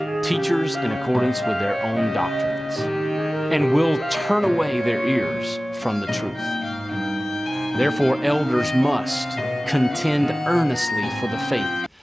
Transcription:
0.00 0.33 D#3 medium
0.06 0.32 G#4 medium
0.32 1.14 C#3 medium
0.32 1.13 G4 medium
0.32 0.76 G4 loud
0.32 frame drum medium
0.75 0.87 F5 medium
0.87 0.95 C#5 medium
0.87 frame drum medium
1.14 1.95 C3 medium
1.14 1.94 G4 medium
1.14 1.42 D#5 medium
1.14 frame drum medium
1.42 1.66 F5 medium
1.67 1.94 C#5 medium
1.95 2.76 C#3 medium
1.95 2.76 G4 medium
1.95 2.78 D#5 loud
1.95 frame drum medium
2.50 frame drum medium
2.76 3.61 D#3 medium
2.76 3.19 G4 loud
2.76 3.58 G4 medium
2.76 frame drum medium
3.17 3.31 G#4 loud
3.31 3.59 A#4 loud
3.59 4.44 C3 medium
3.59 4.03 G4 loud
3.59 4.44 G4 medium
3.59 frame drum medium
4.01 4.13 F5 medium
4.14 4.20 D#5 medium
4.14 frame drum soft
4.41 5.89 A#2 medium
4.41 5.81 F4 medium
4.41 5.78 C#5 medium
4.41 frame drum medium
5.27 frame drum soft
5.82 6.07 F5 medium
5.82 frame drum soft
6.08 6.35 C3 medium
6.08 8.59 D#4 medium
6.08 6.16 D#5 medium
6.08 frame drum medium
6.36 6.63 A#2 soft
6.36 6.64 G5 medium
6.64 6.92 G#2 medium
6.64 6.91 F5 medium
6.91 7.20 G2 medium
6.91 7.48 G5 medium
6.91 frame drum soft
7.19 7.46 G#2 medium
7.46 7.74 C3 medium
7.46 7.73 G#5 medium
7.73 8.01 A#2 medium
7.73 8.00 G5 medium
7.73 frame drum medium
8.01 8.28 C3 soft
8.01 8.09 F5 medium
8.27 8.56 C#3 medium
8.27 8.55 F5 medium
8.55 8.83 D#3 medium
8.55 9.39 C4 medium
8.55 8.82 D#5 medium
8.55 frame drum soft
8.82 9.13 C#3 medium
8.82 8.90 C#5 medium
9.09 9.38 C3 medium
9.09 9.39 F5 medium
9.38 9.65 B2 medium
9.38 10.20 B3 medium
9.38 9.65 D#5 medium
9.38 frame drum medium
9.66 9.96 C#3 medium
9.66 9.93 F#5 medium
9.93 10.20 F3 medium
9.93 10.20 F5 medium
10.20 10.47 D#3 medium
10.20 11.04 B3 medium
10.20 10.74 F#5 medium
10.20 frame drum soft
10.49 10.77 B2 medium
10.74 11.06 A#2 medium
10.74 11.04 A#5 medium
11.02 11.33 G#2 medium
11.02 11.86 C4 medium
11.02 11.28 G#5 medium
11.02 frame drum medium
11.29 11.60 C#3 medium
11.29 11.56 G5 medium
11.57 11.86 F3 medium
11.57 11.85 G5 medium

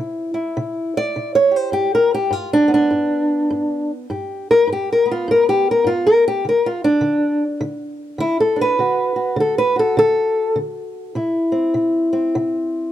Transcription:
0.00 0.52 C3 medium
0.00 0.33 E4 soft
0.34 1.71 E4 medium
0.57 1.11 C3 medium
0.97 1.35 D5 loud
1.16 1.70 C3 medium
1.35 1.56 C#5 medium
1.51 1.73 G4 soft
1.56 1.73 C5 medium
1.72 2.27 G2 medium
1.72 1.93 G4 loud
1.95 2.14 A#4 loud
2.14 2.34 G4 medium
2.31 2.86 G2 medium
2.31 2.52 F4 medium
2.53 2.73 D4 loud
2.68 4.06 B3 medium
2.74 3.91 D4 loud
2.91 3.46 G2 medium
3.50 4.05 G2 medium
4.10 4.64 G2 medium
4.10 4.49 G4 soft
4.51 4.69 A#4 loud
4.67 5.22 G2 medium
4.72 4.90 G4 medium
4.92 5.10 A#4 medium
5.06 6.42 B3 medium
5.11 5.29 F4 medium
5.28 5.82 G2 medium
5.28 5.49 A#4 loud
5.49 5.67 G4 loud
5.71 5.88 A#4 medium
5.84 6.40 G2 medium
5.84 6.06 F4 medium
6.07 6.26 A#4 medium
6.28 6.46 G4 loud
6.45 6.99 D3 medium
6.49 6.66 A#4 medium
6.66 6.84 F4 medium
6.84 7.43 D4 loud
7.01 7.57 D3 medium
7.61 8.16 D3 medium
8.18 8.74 D3 medium
8.18 8.40 E4 loud
8.40 8.60 A4 medium
8.56 8.76 D4 medium
8.61 9.39 B4 loud
8.79 9.34 D3 medium
8.79 9.15 F#4 soft
9.16 9.75 F#4 soft
9.36 9.92 D3 medium
9.40 9.58 A4 medium
9.58 9.78 B4 loud
9.76 11.13 F#4 medium
9.76 9.97 A4 medium
9.97 10.52 D3 medium
9.97 10.57 A4 loud
10.56 11.11 D3 medium
11.15 11.70 C3 medium
11.15 12.91 E4 soft
11.52 12.11 C4 soft
11.74 12.29 C3 medium
12.13 12.91 C4 medium
12.35 12.89 C3 medium

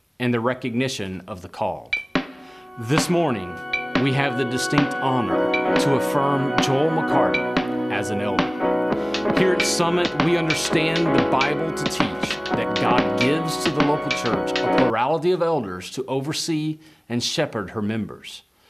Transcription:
1.70 5.28 C#3 medium
1.70 5.28 B3 medium
1.70 5.28 E4 medium
1.70 8.92 F#4 medium
1.70 8.88 C#5 medium
1.70 8.92 F#5 medium
1.93 claves medium
2.15 snare medium
2.98 snare medium
3.73 claves medium
3.95 snare loud
4.78 snare loud
5.30 8.89 B2 medium
5.30 5.63 F#3 medium
5.30 8.89 B3 medium
5.30 5.65 C#4 medium
5.30 8.89 D#4 medium
5.30 5.66 D#4 medium
5.30 5.66 B4 medium
5.54 claves medium
5.65 7.08 F#3 medium
5.65 7.09 C#4 medium
5.70 7.11 D#4 medium
5.70 7.12 B4 medium
5.76 snare loud
6.58 snare loud
7.10 7.45 F#3 medium
7.10 7.45 C#4 medium
7.10 7.46 D#4 medium
7.10 7.47 B4 medium
7.34 claves medium
7.57 snare loud
8.39 snare loud
8.60 8.89 F#3 medium
8.60 8.90 C#4 medium
8.60 8.91 D#4 medium
8.64 8.91 B4 medium
8.90 12.52 C#2 medium
8.90 9.24 G#3 medium
8.90 9.25 C#4 medium
8.90 9.26 E4 medium
8.90 14.90 F#4 medium
8.90 9.27 B4 medium
8.90 14.90 F#5 medium
8.90 kick loud
9.14 closed hi-hat medium
9.25 10.69 G#3 medium
9.25 10.70 C#4 medium
9.30 10.71 E4 medium
9.30 10.72 B4 medium
9.30 kick loud
9.37 snare loud
9.60 closed hi-hat medium
9.60 claves medium
10.05 kick loud
10.05 closed hi-hat medium
10.20 snare loud
10.50 closed hi-hat medium
10.50 claves medium
10.65 closed hi-hat soft
10.70 11.04 G#3 medium
10.70 11.06 C#4 medium
10.70 11.07 E4 medium
10.70 11.07 B4 medium
10.70 kick loud
10.96 closed hi-hat medium
11.06 12.49 G#3 medium
11.06 12.50 C#4 medium
11.11 12.52 E4 medium
11.11 12.53 B4 medium
11.18 snare loud
11.33 kick medium
11.41 closed hi-hat medium
11.41 claves medium
11.86 kick loud
11.86 closed hi-hat medium
12.00 snare loud
12.23 kick loud
12.23 claves soft
12.31 closed hi-hat medium
12.46 closed hi-hat soft
12.50 14.90 B1 medium
12.50 12.85 F#3 medium
12.50 12.86 C#4 medium
12.50 12.87 D#4 medium
12.50 kick loud
12.55 12.88 B4 medium
12.76 closed hi-hat medium
12.86 14.29 F#3 medium
12.86 14.30 C#4 medium
12.91 14.32 D#4 medium
12.91 14.33 B4 medium
12.91 kick loud
12.98 snare loud
13.21 closed hi-hat medium
13.21 claves medium
13.66 kick loud
13.66 closed hi-hat medium
13.80 snare loud
14.11 closed hi-hat medium
14.11 claves medium
14.26 closed hi-hat soft
14.31 14.65 F#3 medium
14.31 14.67 C#4 medium
14.31 14.67 D#4 medium
14.31 14.68 B4 medium
14.31 kick loud
14.56 closed hi-hat medium
14.66 14.90 F#3 medium
14.66 14.90 C#4 medium
14.71 14.90 D#4 medium
14.71 14.90 B4 medium
14.78 snare loud

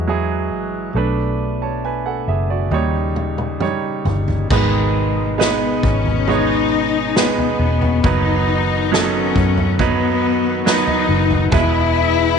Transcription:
0.00 0.51 E2 medium
0.00 0.91 E3 medium
0.00 0.08 F#3 medium
0.00 0.91 G#3 soft
0.00 0.09 E4 medium
0.00 0.92 F#4 medium
0.00 0.09 G#4 medium
0.08 0.91 F#3 medium
0.08 0.92 E4 medium
0.08 0.92 G#4 medium
0.51 0.92 A1 medium
0.93 2.23 B1 medium
0.93 2.69 B2 medium
0.93 2.69 A3 medium
0.93 1.79 A3 medium
0.93 2.69 D4 medium
0.93 1.80 D4 medium
0.97 1.41 B4 medium
1.62 1.83 C#5 soft
1.62 1.83 A5 medium
1.85 2.05 B4 soft
1.85 2.05 G#5 medium
2.06 2.27 A4 soft
2.06 2.27 F#5 medium
2.28 2.69 F#1 medium
2.28 2.49 G#4 soft
2.28 2.49 E5 medium
2.50 2.92 F#4 soft
2.50 2.92 D5 medium
2.71 3.56 D#2 medium
2.71 4.02 A#2 medium
2.71 4.48 C#3 medium
2.71 4.48 G3 soft
2.71 3.56 G3 medium
2.71 4.48 D#4 medium
2.71 3.57 D#4 medium
2.71 3.57 C#5 medium
2.71 high tom soft
3.16 mid tom medium
3.38 mid tom soft
3.60 4.46 G3 medium
3.60 4.46 D#4 medium
3.60 4.47 C#5 medium
3.60 mid tom medium
4.05 4.47 G1 medium
4.05 floor tom medium
4.28 floor tom medium
4.50 5.79 G#1 loud
4.50 5.80 G#2 medium
4.50 8.00 B2 medium
4.50 5.80 D#3 medium
4.50 5.35 G#3 medium
4.50 8.01 G#3 medium
4.50 5.35 G#3 medium
4.50 5.35 B3 medium
4.50 6.26 D#4 medium
4.50 5.36 D#4 medium
4.50 5.36 B4 medium
4.50 kick loud
4.50 floor tom loud
4.50 crash medium
5.38 6.23 G#3 medium
5.38 5.83 B3 medium
5.38 6.23 B3 medium
5.38 6.23 D#4 medium
5.38 6.23 B4 medium
5.38 snare loud
5.83 7.56 G#1 medium
5.83 6.27 C#4 medium
5.83 kick medium
5.83 floor tom medium
6.05 floor tom medium
6.27 7.11 G#3 medium
6.27 7.11 B3 medium
6.27 8.02 C#4 medium
6.27 7.16 D#4 loud
6.27 7.12 D#4 medium
6.27 7.12 C#5 medium
6.27 floor tom medium
7.16 8.00 G#3 medium
7.16 8.04 B3 medium
7.16 8.00 B3 medium
7.16 8.01 D#4 medium
7.16 8.01 B4 medium
7.16 snare loud
7.38 floor tom medium
7.59 8.01 E1 medium
7.82 floor tom medium
8.03 9.32 F#1 loud
8.03 11.49 D#3 medium
8.03 8.88 F#3 medium
8.03 12.38 B3 medium
8.03 8.88 B3 medium
8.03 8.93 D#4 medium
8.03 8.88 D#4 medium
8.03 11.49 F#4 medium
8.03 8.89 B4 medium
8.03 kick loud
8.03 floor tom loud
8.92 9.75 F#3 medium
8.92 9.75 B3 medium
8.92 9.80 C#4 loud
8.92 9.76 D#4 medium
8.92 9.76 A4 medium
8.92 snare loud
9.36 11.05 F#2 medium
9.36 kick medium
9.36 floor tom medium
9.57 floor tom medium
9.79 10.62 F#3 medium
9.79 10.62 B3 loud
9.79 10.62 B3 medium
9.79 10.62 D#4 medium
9.79 10.63 B4 loud
9.79 kick loud
9.79 floor tom medium
10.66 11.48 F#3 medium
10.66 11.49 B3 medium
10.66 11.49 D#4 medium
10.66 11.49 B4 medium
10.66 snare loud
10.87 floor tom medium
11.09 11.49 F#1 loud
11.30 floor tom medium
11.52 12.38 E1 loud
11.52 12.38 B2 medium
11.52 12.38 E3 medium
11.52 12.34 G#3 medium
11.52 12.35 B3 medium
11.52 12.38 E4 loud
11.52 12.35 E4 medium
11.52 12.38 G#4 medium
11.52 12.35 B4 medium
11.52 kick loud
11.52 floor tom loud

